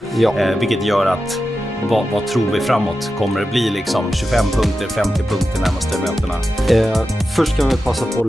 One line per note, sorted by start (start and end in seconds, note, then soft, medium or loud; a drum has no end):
0.03 4.09 C#3 medium
0.03 4.09 C4 medium
0.03 4.09 F4 medium
0.03 0.81 G4 loud
0.42 0.52 G#3 medium
0.42 0.52 C4 medium
0.42 0.52 C#4 medium
0.42 0.52 F4 medium
0.42 0.52 C5 loud
0.53 0.68 G#3 medium
0.53 0.68 C4 medium
0.53 0.68 C#4 medium
0.53 0.68 F4 medium
0.53 0.68 C#5 medium
0.80 1.07 G#4 medium
1.05 1.56 A#4 medium
1.57 2.04 G#4 medium
1.82 2.03 G#3 medium
1.82 2.03 C4 medium
1.82 2.03 C#4 medium
1.82 2.03 F4 medium
1.82 2.03 A#4 medium
2.08 3.84 G#4 loud
2.47 2.57 G#3 medium
2.47 2.57 C4 medium
2.47 2.57 C#4 medium
2.47 2.57 F4 medium
2.47 2.57 C5 loud
2.58 2.73 G#3 medium
2.58 2.73 C4 medium
2.58 2.73 C#4 medium
2.58 2.73 F4 medium
2.58 2.73 C#5 medium
3.87 4.08 G#3 medium
3.87 4.08 C4 medium
3.87 4.08 C#4 medium
3.87 4.08 F4 medium
3.87 4.08 A#4 loud
4.12 4.44 G#1 loud
4.12 4.47 G#3 loud
4.12 8.19 G#3 medium
4.12 4.47 C4 medium
4.12 4.47 D#4 medium
4.12 4.47 G4 medium
4.12 8.20 C5 medium
4.12 4.47 C5 loud
4.12 4.66 C5 loud
4.12 8.19 G5 medium
4.12 kick loud
4.12 closed hi-hat medium
4.12 crash loud
4.27 closed hi-hat soft
4.38 open hi-hat loud
4.52 4.60 G#1 medium
4.52 4.62 G#3 loud
4.52 4.62 C4 medium
4.52 4.63 D#4 medium
4.52 4.63 G4 medium
4.52 4.63 C5 loud
4.52 closed hi-hat medium
4.64 4.78 G#3 medium
4.64 4.78 C4 medium
4.64 4.78 D#4 medium
4.64 4.89 D#5 loud
4.64 4.78 D#5 medium
4.64 kick loud
4.64 snare loud
4.64 closed hi-hat medium
4.78 closed hi-hat soft
4.90 5.17 D#5 loud
4.90 muted fingered electric bass stroke soft
4.90 open hi-hat loud
5.04 5.35 G#2 loud
5.04 closed hi-hat medium
5.15 5.55 C5 loud
5.15 kick loud
5.15 closed hi-hat medium
5.30 snare soft
5.30 closed hi-hat soft
5.41 5.73 G#1 loud
5.41 kick medium
5.41 open hi-hat loud
5.55 5.94 A#4 loud
5.55 closed hi-hat medium
5.66 kick loud
5.66 snare loud
5.66 closed hi-hat medium
5.81 5.88 D#2 medium
5.81 closed hi-hat soft
5.92 6.13 G#3 medium
5.92 6.13 C4 medium
5.92 6.13 D#4 medium
5.92 6.13 G4 medium
5.92 6.02 G#4 medium
5.92 6.13 A#4 loud
5.92 open hi-hat loud
6.01 6.10 G4 medium
6.07 6.44 G#4 medium
6.07 closed hi-hat medium
6.18 6.50 G#1 medium
6.18 kick loud
6.18 closed hi-hat medium
6.32 closed hi-hat soft
6.43 open hi-hat loud
6.58 6.65 G#1 medium
6.58 6.67 G#3 loud
6.58 6.68 C4 medium
6.58 6.68 D#4 medium
6.58 6.68 G4 medium
6.58 6.68 C5 loud
6.58 closed hi-hat medium
6.69 6.83 G#3 medium
6.69 6.83 C4 medium
6.69 6.83 D#4 medium
6.69 6.83 G4 medium
6.69 6.83 D#5 medium
6.69 kick loud
6.69 snare loud
6.69 closed hi-hat medium
6.83 closed hi-hat soft
6.95 muted fingered electric bass stroke soft
6.95 kick medium
6.95 open hi-hat loud
7.09 7.39 G#2 loud
7.09 closed hi-hat medium
7.20 kick loud
7.20 closed hi-hat medium
7.35 closed hi-hat soft
7.46 7.78 G#1 loud
7.46 open hi-hat loud
7.60 closed hi-hat medium
7.71 kick loud
7.71 snare loud
7.71 open hi-hat medium
7.86 7.93 D#2 loud
7.86 closed hi-hat soft
7.97 8.18 G#3 loud
7.97 8.18 C4 medium
7.97 8.18 D#4 medium
7.97 8.18 G4 medium
7.97 8.18 A#4 loud
7.97 open hi-hat loud
8.12 closed hi-hat medium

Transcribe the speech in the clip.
Ja. Eh, vilket gör att vad, vad, tror vi framåt? Kommer det bli liksom 25 punkter, 50 punkter närmaste mötena? Eh, först kan vi passa på att